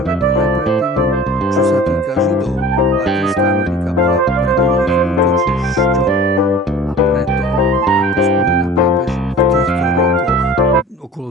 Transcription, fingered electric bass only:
\new Staff \with { instrumentName = "Fingered electric bass" } { \clef bass \time 4/4 \key c \major \tempo 4 = 200 f,8 c,4. a,8 r8 c,4 | c,8 g,4. e,8 r8 g,4 | c,2 g,4 g,4 | f,2 c,4 c,4 |
f,2 c,4 c,4 | g,2 d,4 d,4 | c,2 g,4 g,4 | f,2 c,4 c,4 |
f,2 c,4 c,4 | }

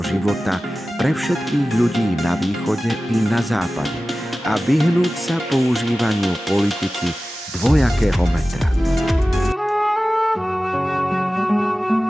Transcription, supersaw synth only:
\new Staff \with { instrumentName = "Supersaw synth" } { \time 4/4 \key f \minor \tempo 4 = 126 <c' f' g' aes' f''>16 r16 <c' f' g' aes' f''>16 r8 <c' f' g' aes' f''>16 r8 <c' f' g' aes' g''>8. <c' f' g' aes' f''>8 r16 <c' f' g' aes' aes''>8 | <c' f' g' aes' f''>16 r16 <c' f' g' aes' f''>16 r8 <c' f' g' aes' f''>16 r8 <c' f' g' aes' g''>8. <c' f' g' aes' f''>8 r16 <c' f' g' aes' aes''>8 | <des' f' bes' c'' f''>16 r16 <des' f' bes' c'' f''>16 r8 <des' f' bes' c'' f''>16 r8 <des' f' bes' c'' f''>16 r16 <des' f' bes' c'' f''>16 r8 <des' f' bes' c'' f''>16 r8 | <des' f' bes' c'' f''>16 r16 <des' f' bes' c'' f''>16 r16 <des' f' bes' c'' f''>16 r16 <des' f' bes' c'' f''>16 r16 <des' f' bes' c'' f''>16 r16 <des' f' bes' c'' f''>16 r4 r16 |
<c' f' g' aes' f''>16 r16 <c' f' g' aes' f''>16 r8 <c' f' g' aes' f''>16 r8 <c' f' g' aes' g''>8. <c' f' g' aes' f''>8 r16 <c' f' g' aes' aes''>8 | }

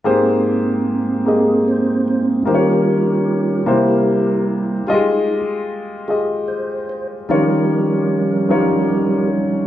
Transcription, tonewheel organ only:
<<
  \new Staff \with { instrumentName = "Tonewheel organ" } { \time 6/8 \key aes \major \tempo 4. = 50 r4. aes'8 c''8 c''8 | <g' bes'>2~ <g' bes'>8 r8 | r4. aes'8 c''8 c''8 | <des' g' bes'>2~ <des' g' bes'>8 r8 | }
  \new Staff \with { instrumentName = "Tonewheel organ" } { \time 6/8 \key aes \major <aes bes c'>2. | <g des' f'>4. <g bes e'>4. | <aes ees' g'>8 r2 r8 | <f g>2. | }
>>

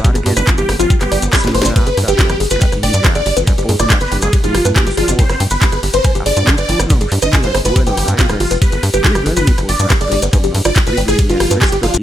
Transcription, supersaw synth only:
\new Staff \with { instrumentName = "Supersaw synth" } { \time 4/4 \tempo 4 = 140 r8. b'16 r16 g'16 r16 f'16 r16 g'8 r16 b'16 r16 c''16 r16 | b'8 r16 g'8. r16 b'8 r16 d''8 r16 d''8 r16 | r8. d''16 r16 b'16 r16 aes'16 r16 f'8 r16 g'16 r16 f'16 r16 | c''8 r16 b'8. r16 c''8 r16 d''8 r16 d''8 r16 |
r8. ees''16 r16 c''16 r16 b'16 r16 g'8 r16 f'16 r16 f'16 r16 | b'8 r16 g'8. r16 b'8 r16 d''8 r16 d''8 r16 | r8. d''16 r16 b'16 r16 aes'16 r16 f'8 r16 g'16 r16 f'16 r16 | }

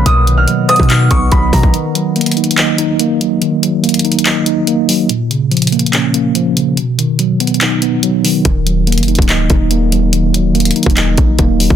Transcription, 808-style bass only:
\new Staff \with { instrumentName = "808-style bass" } { \clef bass \time 4/4 \key ees \minor \tempo 4 = 143 b,,4 r8. b,8. b,,8 b,,8 b,16 b,,16 | r1 | r1 | r1 |
r1 | ees,,4~ ees,,16 f,,8 des,,8. ees,,4.~ | ees,,4. r16 ees,,8. bes,,8 ees,,8. ees,,16 | }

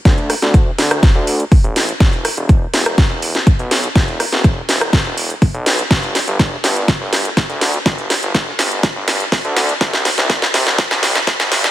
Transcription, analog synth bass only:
\new Staff \with { instrumentName = "Analog synth bass" } { \clef bass \time 4/4 \key e \minor \tempo 4 = 123 d,8 r16 d,8 r16 d,8 r16 d,8 r8 a,,8 r16 | e,,8 r16 e,,8 r16 e,,8 r16 e,,8 r8 b,,8 r16 | e,,8 r16 e,,8 r16 e,,8 r16 e,,8 r8 b,,8 r16 | g,,8 r16 g,,8 r16 g,,8 r16 g,,8 r8 d,8 r16 |
g,,8 r16 g,,8 r16 g,,8 r16 g,,8 r8 d,8 r16 | c,8 r16 c,8 r16 c,8 r16 c,8 r8 g,,8 r16 | }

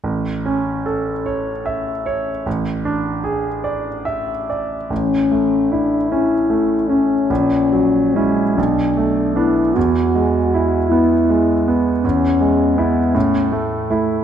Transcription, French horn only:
\new Staff \with { instrumentName = "French horn" } { \time 6/8 \key a \major \tempo 4. = 51 r2. | r2. | cis'4 d'8 e'4 cis'8~ | cis'4 gis8 d'4 e'8 |
fis'4. e'4 r8 | cis'4 b8 cis'8 r4 | }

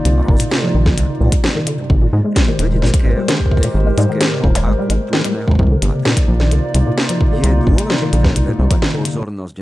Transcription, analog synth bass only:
\new Staff \with { instrumentName = "Analog synth bass" } { \clef bass \time 4/4 \key c \minor \tempo 4 = 130 c,8 g,,8 r8 bes,,8 c,8 c,8 r4 | aes,,8 aes,8 r8 ees,,8 aes,,8 aes,,8 r4 | aes,,8 aes,8 r8 ees,,8 aes,,8 aes,,8 r4 | c,8 g,,8 r8 bes,,8 c,8 c,8 r4 |
c,8 g,,8 r8 bes,,8 c,8 c,8 r4 | }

